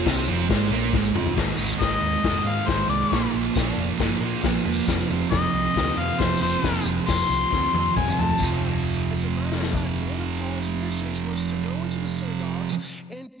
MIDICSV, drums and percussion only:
0, 0, Header, 1, 2, 480
1, 0, Start_track
1, 0, Tempo, 437956
1, 1486, Time_signature, 4, 2, 24, 8
1, 6294, Tempo, 443131
1, 14442, End_track
2, 0, Start_track
2, 0, Title_t, "Drums"
2, 46, Note_on_c, 9, 54, 99
2, 63, Note_on_c, 9, 49, 64
2, 67, Note_on_c, 9, 36, 111
2, 71, Note_on_c, 9, 38, 111
2, 156, Note_off_c, 9, 54, 0
2, 172, Note_off_c, 9, 49, 0
2, 176, Note_off_c, 9, 36, 0
2, 180, Note_on_c, 9, 54, 32
2, 181, Note_off_c, 9, 38, 0
2, 290, Note_off_c, 9, 54, 0
2, 296, Note_on_c, 9, 54, 70
2, 406, Note_off_c, 9, 54, 0
2, 416, Note_on_c, 9, 54, 26
2, 526, Note_off_c, 9, 54, 0
2, 529, Note_on_c, 9, 54, 29
2, 545, Note_on_c, 9, 36, 102
2, 546, Note_on_c, 9, 49, 67
2, 555, Note_on_c, 9, 38, 103
2, 638, Note_off_c, 9, 54, 0
2, 652, Note_on_c, 9, 54, 25
2, 655, Note_off_c, 9, 36, 0
2, 655, Note_off_c, 9, 49, 0
2, 664, Note_off_c, 9, 38, 0
2, 762, Note_off_c, 9, 54, 0
2, 771, Note_on_c, 9, 54, 66
2, 880, Note_off_c, 9, 54, 0
2, 881, Note_on_c, 9, 54, 29
2, 991, Note_off_c, 9, 54, 0
2, 996, Note_on_c, 9, 54, 96
2, 1023, Note_on_c, 9, 36, 124
2, 1034, Note_on_c, 9, 38, 69
2, 1106, Note_off_c, 9, 54, 0
2, 1126, Note_on_c, 9, 54, 71
2, 1133, Note_off_c, 9, 36, 0
2, 1144, Note_off_c, 9, 38, 0
2, 1235, Note_off_c, 9, 54, 0
2, 1265, Note_on_c, 9, 45, 94
2, 1372, Note_on_c, 9, 54, 32
2, 1375, Note_off_c, 9, 45, 0
2, 1378, Note_on_c, 9, 43, 85
2, 1482, Note_off_c, 9, 54, 0
2, 1487, Note_off_c, 9, 43, 0
2, 1502, Note_on_c, 9, 36, 97
2, 1503, Note_on_c, 9, 57, 94
2, 1511, Note_on_c, 9, 38, 101
2, 1611, Note_off_c, 9, 36, 0
2, 1612, Note_off_c, 9, 57, 0
2, 1621, Note_off_c, 9, 38, 0
2, 1963, Note_on_c, 9, 54, 101
2, 1981, Note_on_c, 9, 36, 105
2, 1982, Note_on_c, 9, 46, 54
2, 1990, Note_on_c, 9, 38, 103
2, 2073, Note_off_c, 9, 54, 0
2, 2090, Note_off_c, 9, 36, 0
2, 2091, Note_off_c, 9, 46, 0
2, 2100, Note_off_c, 9, 38, 0
2, 2456, Note_on_c, 9, 46, 53
2, 2458, Note_on_c, 9, 36, 96
2, 2465, Note_on_c, 9, 38, 117
2, 2566, Note_off_c, 9, 46, 0
2, 2567, Note_off_c, 9, 36, 0
2, 2574, Note_off_c, 9, 38, 0
2, 2921, Note_on_c, 9, 54, 91
2, 2938, Note_on_c, 9, 36, 123
2, 2939, Note_on_c, 9, 46, 59
2, 2948, Note_on_c, 9, 38, 118
2, 3031, Note_off_c, 9, 54, 0
2, 3048, Note_off_c, 9, 36, 0
2, 3048, Note_off_c, 9, 46, 0
2, 3057, Note_off_c, 9, 38, 0
2, 3419, Note_on_c, 9, 36, 96
2, 3420, Note_on_c, 9, 46, 53
2, 3428, Note_on_c, 9, 38, 103
2, 3529, Note_off_c, 9, 36, 0
2, 3529, Note_off_c, 9, 46, 0
2, 3538, Note_off_c, 9, 38, 0
2, 3898, Note_on_c, 9, 54, 97
2, 3899, Note_on_c, 9, 36, 114
2, 3900, Note_on_c, 9, 46, 59
2, 3909, Note_on_c, 9, 38, 110
2, 4008, Note_off_c, 9, 36, 0
2, 4008, Note_off_c, 9, 54, 0
2, 4010, Note_off_c, 9, 46, 0
2, 4019, Note_off_c, 9, 38, 0
2, 4379, Note_on_c, 9, 46, 52
2, 4380, Note_on_c, 9, 36, 104
2, 4388, Note_on_c, 9, 38, 110
2, 4488, Note_off_c, 9, 46, 0
2, 4490, Note_off_c, 9, 36, 0
2, 4497, Note_off_c, 9, 38, 0
2, 4853, Note_on_c, 9, 54, 98
2, 4860, Note_on_c, 9, 46, 58
2, 4863, Note_on_c, 9, 36, 110
2, 4869, Note_on_c, 9, 38, 110
2, 4963, Note_off_c, 9, 54, 0
2, 4970, Note_off_c, 9, 46, 0
2, 4972, Note_off_c, 9, 36, 0
2, 4979, Note_off_c, 9, 38, 0
2, 5346, Note_on_c, 9, 46, 52
2, 5347, Note_on_c, 9, 36, 104
2, 5355, Note_on_c, 9, 38, 105
2, 5456, Note_off_c, 9, 36, 0
2, 5456, Note_off_c, 9, 46, 0
2, 5465, Note_off_c, 9, 38, 0
2, 5823, Note_on_c, 9, 46, 49
2, 5828, Note_on_c, 9, 36, 105
2, 5831, Note_on_c, 9, 38, 100
2, 5932, Note_off_c, 9, 46, 0
2, 5938, Note_off_c, 9, 36, 0
2, 5941, Note_off_c, 9, 38, 0
2, 6314, Note_on_c, 9, 36, 103
2, 6318, Note_on_c, 9, 46, 49
2, 6327, Note_on_c, 9, 38, 108
2, 6422, Note_off_c, 9, 36, 0
2, 6427, Note_off_c, 9, 46, 0
2, 6435, Note_off_c, 9, 38, 0
2, 6788, Note_on_c, 9, 46, 50
2, 6789, Note_on_c, 9, 36, 113
2, 6797, Note_on_c, 9, 38, 116
2, 6896, Note_off_c, 9, 46, 0
2, 6898, Note_off_c, 9, 36, 0
2, 6905, Note_off_c, 9, 38, 0
2, 7258, Note_on_c, 9, 46, 47
2, 7265, Note_on_c, 9, 36, 92
2, 7267, Note_on_c, 9, 38, 99
2, 7366, Note_off_c, 9, 46, 0
2, 7373, Note_off_c, 9, 36, 0
2, 7375, Note_off_c, 9, 38, 0
2, 7739, Note_on_c, 9, 46, 56
2, 7744, Note_on_c, 9, 36, 110
2, 7748, Note_on_c, 9, 38, 103
2, 7848, Note_off_c, 9, 46, 0
2, 7852, Note_off_c, 9, 36, 0
2, 7856, Note_off_c, 9, 38, 0
2, 8224, Note_on_c, 9, 36, 93
2, 8228, Note_on_c, 9, 38, 55
2, 8332, Note_off_c, 9, 36, 0
2, 8337, Note_off_c, 9, 38, 0
2, 8462, Note_on_c, 9, 48, 70
2, 8571, Note_off_c, 9, 48, 0
2, 8702, Note_on_c, 9, 36, 118
2, 8705, Note_on_c, 9, 47, 82
2, 8810, Note_off_c, 9, 36, 0
2, 8813, Note_off_c, 9, 47, 0
2, 8826, Note_on_c, 9, 45, 68
2, 8934, Note_off_c, 9, 45, 0
2, 8940, Note_on_c, 9, 43, 89
2, 9048, Note_off_c, 9, 43, 0
2, 9055, Note_on_c, 9, 43, 80
2, 9163, Note_off_c, 9, 43, 0
2, 9168, Note_on_c, 9, 57, 78
2, 9176, Note_on_c, 9, 36, 95
2, 9276, Note_off_c, 9, 57, 0
2, 9284, Note_off_c, 9, 36, 0
2, 10383, Note_on_c, 9, 38, 58
2, 10491, Note_off_c, 9, 38, 0
2, 10504, Note_on_c, 9, 38, 63
2, 10612, Note_off_c, 9, 38, 0
2, 10616, Note_on_c, 9, 36, 93
2, 10724, Note_off_c, 9, 36, 0
2, 14442, End_track
0, 0, End_of_file